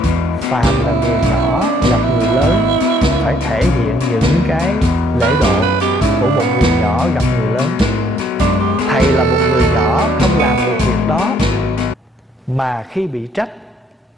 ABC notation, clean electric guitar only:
X:1
M:4/4
L:1/8
Q:"Swing" 1/4=100
K:Emix
V:1 name="Clean electric guitar" clef=bass
[E,,B,,] [E,,B,,] [E,,C,] [E,,B,,] [E,,C,] [E,,C,] [E,,B,,] [E,,B,,] | [E,,B,,] [E,,B,,] [E,,C,] [E,,B,,] [E,,C,] [E,,C,] [E,,B,,] [E,,B,,] | [E,,B,,] [E,,B,,] [E,,C,] [E,,B,,] [E,,C,] [E,,C,] [E,,B,,] [E,,B,,] | [B,,F,] [B,,F,] [B,,G,] [B,,F,] [B,,G,] [B,,G,] [B,,F,] [B,,F,] |
[B,,F,] [B,,F,] [B,,G,] [B,,F,] [B,,G,] [B,,G,] [B,,F,] [B,,F,] |]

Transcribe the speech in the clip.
phàm là người nhỏ gặp người lớn phải thể hiện những cái lễ độ của một người nhỏ gặp người lớn thầy là một người nhỏ, không làm được việc đó. Mà khi bị trách,